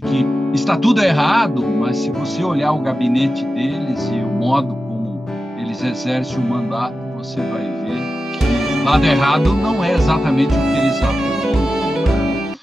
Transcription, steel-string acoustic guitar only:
\new Staff \with { instrumentName = "Steel-string acoustic guitar" } { \time 4/4 \key d \major \tempo 4 = 115 <d a cis' fis'>2 <d a cis' fis'>4 <d a cis' fis'>4 | <a, e g cis' e'>4. <g cis' e'>8 <e g cis' e'>4 <e g cis' e'>8 <b, e g d' e'>8~ | <b, e g d' e'>2 <e g d' e'>4 <e g d' e'>4 | <c e g b e'>2 <e g b e'>4 <e g b e'>4 |
<d a cis' fis'>16 <a cis' fis'>16 <d a cis' fis'>8 <d a cis' fis'>8 <d a cis' fis'>16 <a cis' fis'>8 <a cis' fis'>16 <d a cis' fis'>16 <a cis' fis'>16 <d a cis' fis'>8 <d a cis' fis'>8 | <a, e g cis' e'>8 <e g cis' e'>8 <a, e g cis' e'>8 <e g cis' e'>16 <g cis' e'>8 <g cis' e'>16 <e g cis' e'>16 <g cis' e'>16 <a, e g cis' e'>8 <e g d' e'>8 | }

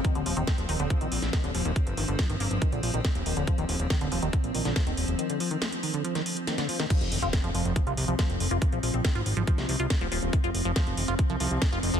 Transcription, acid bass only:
\new Staff \with { instrumentName = "Acid bass" } { \clef bass \time 4/4 \key ees \mixolydian \tempo 4 = 140 ees16 d16 f16 ees16 r8 ees16 d16 f16 ees16 r8 ees16 d16 f16 ees16 | r8 ees16 d16 f16 ees16 r8 ees16 d16 f16 ees16 r8 ees16 d16 | f16 ees16 r8 ees16 d16 f16 ees16 r8 ees16 d16 f16 ees16 r8 | ees16 d16 f16 ees16 r8 ees16 d16 f16 ees16 r8 ees16 d16 f16 ees16 |
f8 ees16 f'16 r16 f16 f8 ees16 f'16 r16 f16 f8 ees16 f'16 | r16 f16 f8 ees16 f'16 r16 f16 f8 ees16 f'16 r16 f16 f8 | ees16 f'16 r16 f16 f8 ees16 f'16 r16 f16 f8 ees16 f'16 r16 f16 | }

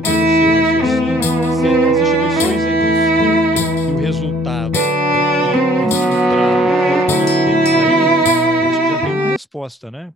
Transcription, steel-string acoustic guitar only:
\new Staff \with { instrumentName = "Steel-string acoustic guitar" } { \time 6/8 \key b \phrygian \tempo 4. = 51 << { a8 a8 a4 b'4 | a8 a8 a4 a4 | b'8 b'8 fis'4 b'4 | a16 b16 a16 b16 b2 | } \\ { <e, e>4. e4. | e,4. e4. | d4. d'4. | d4. b,8 c8 d8 | } >> }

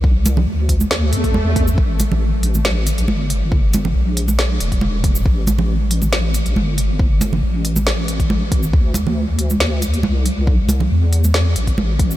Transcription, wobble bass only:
\new Staff \with { instrumentName = "Wobble bass" } { \clef bass \time 4/4 \key a \phrygian \tempo 4 = 138 c,4 d,4. e,4. | a,,2. r4 | r4 bes,,4. e,,4. | a,,2. g,,4~ |
g,,4 a,,2. | d,2. c,4~ | c,4 e,4. a,,4. | }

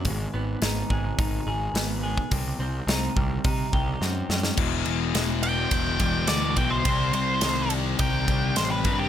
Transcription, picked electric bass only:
\new Staff \with { instrumentName = "Picked electric bass" } { \clef bass \time 4/4 \key e \minor \tempo 4 = 106 gis,,8 gis,,8 gis,,8 gis,,8 gis,,8 gis,,8 gis,,4 | c,8 c,8 c,8 c,8 c8 c,8 fis,8 fis,8 | e,,8 e,,8 e,,4 e,,8 e,,8 d,8 b,,8 | c,8 c,8 c,4 c,8 c,8 a,,8 g,8 | }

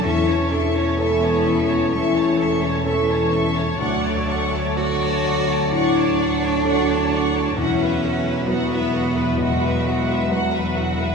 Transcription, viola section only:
\new Staff \with { instrumentName = "Viola section" } { \time 4/4 \key a \major \tempo 4 = 64 a'16 cis''16 a'16 cis''16 a'16 cis''16 a'16 cis''16 a'16 cis''16 a'16 cis''16 a'16 cis''16 a'16 cis''16 | d''16 cis''16 d''16 cis''16 d''16 cis''16 d''16 cis''16 d''16 cis''16 d''16 cis''16 d''16 cis''16 d''16 cis''16 | fis'16 b'16 fis'16 b'16 fis'16 b'16 fis'16 b'16 fis'16 b'16 fis'16 b'16 fis'16 b'16 fis'16 b'16 | }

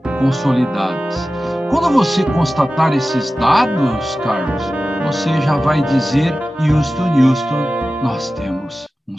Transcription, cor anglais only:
\new Staff \with { instrumentName = "Cor anglais" } { \time 4/4 \key f \dorian \tempo 4 = 108 c'8 d'8 c'8 ees'8 f'4~ f'16 g'16 aes'8 | g'8 g'16 ees'16 f'16 d'16 ees'8 ees'8. f'16 g'8 f'16 ees'16 | d'16 f'16 ees'8 d'16 ees'16 f'8 g'16 f'16 ees'8 d'16 ees'16 f'16 ees'16 | f'2.~ f'8 r8 | }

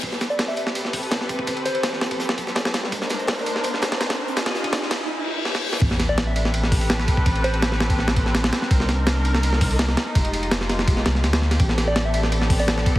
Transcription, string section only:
\new Staff \with { instrumentName = "String section" } { \time 4/4 \key a \minor \tempo 4 = 166 << { <g' a' b'>1~ | <g' a' b'>1 | <ees' bes' c''>1 | <g' aes' ees''>2 r2 |
<g' a' b'>1~ | <g' a' b'>1 | <d' ees' bes'>1 | <f' g'>1 |
<c' a'>1 | } \\ { c'1~ | c'1 | d'1 | f'2 r2 |
c'1~ | c'1~ | c'1 | aes1 |
b1 | } >> }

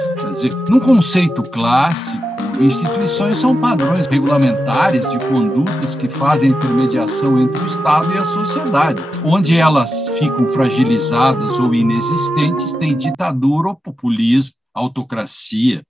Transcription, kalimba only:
<<
  \new Staff \with { instrumentName = "Kalimba" } { \time 12/8 \key bes \dorian \tempo 4. = 128 r1. | r4 f''8 bes'4 g''8 f''4 aes'8 g'4 ees'8 | g'4 aes'8 des'4 bes'8 aes'4 f''8 ees''4 c''8 | ees''4 bes'8 ees'4 c''8 bes'4 aes8 g'4 ees'8 |
g''4 c''8 f'4. c''4 bes'8 aes'4 f'8 | aes'4 f''8 des''4 g''8 g''8 g'8 f'8 ees'4 aes'8 | bes'4 aes'8 f'4 bes'8 bes'8 ees''8 des'8 c''4 f''8 | }
  \new Staff \with { instrumentName = "Kalimba" } { \clef bass \time 12/8 \key bes \dorian r1. | r8 bes4 r8 bes4 r8 ees4 r8 ees4 | r8 des4 r8 des4 r8 c'4 r8 c'4 | r8 ees4 r8 ees4 r8 g'4 r8 ees4 |
r8 f4 r8 f4 r8 aes'4 r8 f4 | r8 bes4 r8 bes4 r8 ees4 r8 ees4 | r8 des4 r8 des4 r8 c'4 r8 c'4 | }
>>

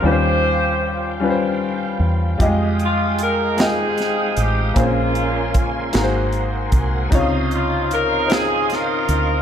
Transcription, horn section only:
\new Staff \with { instrumentName = "Horn section" } { \time 6/8 \key ees \mixolydian \tempo 4. = 51 << { c''4. r4. | r8 f'8 bes'8 aes'4 g'8 | f'4. r4. | r8 f'8 bes'8 aes'8 bes'4 | } \\ { <f' g'>4. r4. | r4. <c' ees'>4. | <aes des'>4. r4. | r2 <ees' f'>4 | } >> }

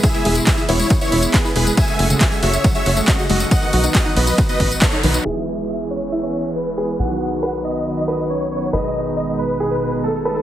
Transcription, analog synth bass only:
\new Staff \with { instrumentName = "Analog synth bass" } { \clef bass \time 4/4 \key e \major \tempo 4 = 138 r8 e,,8 r8 e,,8 r8 e,,8 r8 e,,8 | r8 fis,,8 r8 fis,,8 r8 fis,,8 r8 fis,,8 | r8 b,,8 r8 b,,8 r8 a,,8 r8 b,,8 | e,,1 |
b,,1 | gis,,1 | }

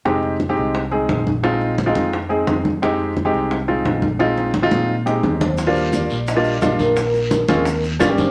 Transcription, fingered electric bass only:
\new Staff \with { instrumentName = "Fingered electric bass" } { \clef bass \time 4/4 \key ees \major \tempo 4 = 174 f,,4. c,4. bes,,4~ | bes,,4. f,4. f,4~ | f,4. c,4. bes,,4~ | bes,,4. bes,4. ees,4~ |
ees,4. bes,,4. bes,,4~ | bes,,4. ees,4. aes,,4 | }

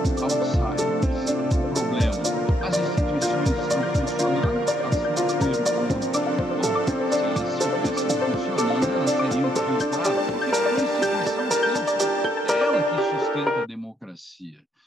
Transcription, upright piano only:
\new Staff \with { instrumentName = "Upright piano" } { \time 4/4 \key d \minor \tempo 4 = 123 c'8 d'8 f'8 a'8 c'8 d'8 f'8 a'8 | d'8 f'8 bes'8 d''8 d'8 f'8 bes'8 d''8 | d'8 f'8 bes'8 d''8 d'8 f'8 bes'8 d''8 | c'8 d'8 f'8 a'8 c'8 d'8 f'8 a'8 |
c'8 d'8 f'8 a'8 c'8 d'8 f'8 a'8 | d'8 g'8 a'8 bes'8 d'8 g'8 a'8 bes'8 | d'8 g'8 a'8 bes'8 d'8 g'8 a'8 bes'8 | }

